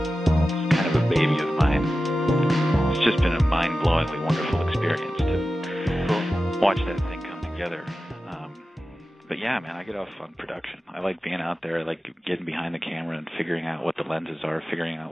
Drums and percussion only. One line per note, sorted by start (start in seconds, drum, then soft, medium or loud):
0.05 closed hi-hat soft
0.26 closed hi-hat medium
0.50 closed hi-hat medium
0.71 snare loud
0.71 closed hi-hat medium
0.94 closed hi-hat soft
1.16 closed hi-hat medium
1.39 closed hi-hat soft
1.61 kick loud
1.61 closed hi-hat medium
1.84 snare soft
2.05 closed hi-hat medium
2.29 closed hi-hat medium
2.50 snare loud
2.50 closed hi-hat medium
2.95 closed hi-hat medium
3.18 kick medium
3.18 closed hi-hat soft
3.40 kick loud
3.40 closed hi-hat medium
3.63 closed hi-hat soft
3.85 kick loud
3.85 closed hi-hat medium
4.08 closed hi-hat soft
4.29 snare loud
4.29 closed hi-hat medium
4.53 closed hi-hat soft
4.74 closed hi-hat medium
4.97 closed hi-hat medium
5.19 kick loud
5.19 closed hi-hat medium
5.64 closed hi-hat medium
5.87 closed hi-hat medium
6.09 snare loud
6.09 closed hi-hat medium
6.53 closed hi-hat medium
6.76 kick medium
6.76 closed hi-hat medium
6.98 kick loud
6.98 closed hi-hat medium
7.21 closed hi-hat soft
7.43 closed hi-hat medium
7.66 closed hi-hat medium
7.88 snare loud
7.88 closed hi-hat medium
8.10 closed hi-hat soft
8.32 closed hi-hat medium
8.55 closed hi-hat medium
8.77 kick loud
8.77 closed hi-hat medium
9.00 snare soft
9.00 closed hi-hat soft
9.22 closed hi-hat medium
9.45 closed hi-hat medium
9.67 snare loud
9.67 closed hi-hat medium
9.90 closed hi-hat soft
10.12 closed hi-hat medium
10.34 kick medium
10.34 closed hi-hat medium
10.56 kick loud
10.56 closed hi-hat medium
10.79 closed hi-hat soft
11.01 kick loud
11.01 closed hi-hat medium
11.24 snare soft
11.24 closed hi-hat medium
11.46 snare loud
11.46 closed hi-hat medium
11.69 closed hi-hat soft
11.91 closed hi-hat medium
12.14 closed hi-hat medium